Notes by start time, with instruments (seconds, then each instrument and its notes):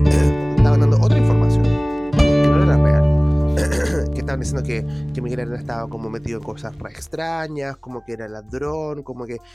Already playing: upright bass D2, steel-string acoustic guitar D3, bouzouki D5
0.05 steel-string acoustic guitar D4 F#4 A4
0.57 upright bass A1, steel-string acoustic guitar A3
1.10 steel-string acoustic guitar D4 F#4 A4
1.64 steel-string acoustic guitar D4 F#4 A4
2.13 steel-string acoustic guitar D3 A3
2.18 upright bass D2, steel-string acoustic guitar D4, bouzouki D5
2.24 steel-string acoustic guitar F#4 A4